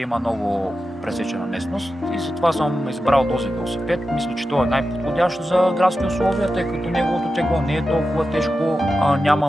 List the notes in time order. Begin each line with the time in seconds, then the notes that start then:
0.13 F2
0.63 D4 F4
1.11 A#3 D4 F4
1.55 F2
2.02 D#4 F4
2.54 A3 D#4 F4
3.05 A#1 C5
3.30 A#4
3.60 D4 F4
4.08 A#3 D4 F4 F5
4.56 A#1 D#5
4.65 D5
4.70 D#5
5.04 C4 F4 D5
5.51 A3 C4 F4 C5
5.97 A#1 D5
6.20 A#4
6.49 D4 F4
6.95 A#3 D4 F4 G5
7.39 D2 F5
7.87 D4 A#4 D#5
8.34 A#3 D4 A#4 D5
8.79 G2 G5
8.88 F5 G5
9.27 D4 G4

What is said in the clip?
има много пресечена местност и затова съм избрал този велосипед. Мисля, че той е най-подходящ за градски условия, тъй като неговото тегло не е толкова тежко, няма